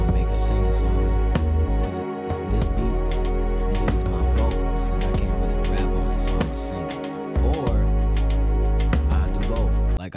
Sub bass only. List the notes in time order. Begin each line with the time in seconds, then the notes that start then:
0.09 G#1
1.35 D#2
1.68 G#1
2.49 G#1
2.62 E1
3.88 G#1
4.20 B1
4.52 E1
5.14 E1
7.36 B1
7.67 G#1
8.93 C#2
9.25 D#1
9.56 G#1